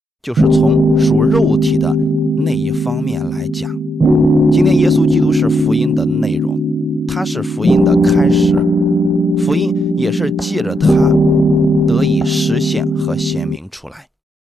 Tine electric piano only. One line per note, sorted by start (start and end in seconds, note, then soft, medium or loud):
0.37 3.98 D#3 medium
0.37 3.99 G#3 medium
0.37 3.99 A#3 medium
0.42 4.00 C4 medium
0.42 4.01 G4 medium
4.01 7.61 D#3 medium
4.01 7.62 A3 medium
4.01 7.63 C4 medium
4.05 7.64 D4 medium
4.05 7.65 F#4 medium
7.64 10.80 F3 medium
7.64 10.80 G3 medium
7.64 10.81 A#3 medium
7.69 10.82 D4 medium
7.69 10.83 G4 medium
10.82 13.57 D#3 medium
10.82 13.57 G3 medium
10.82 13.57 A#3 medium
10.87 13.57 C4 medium
10.87 13.57 G4 medium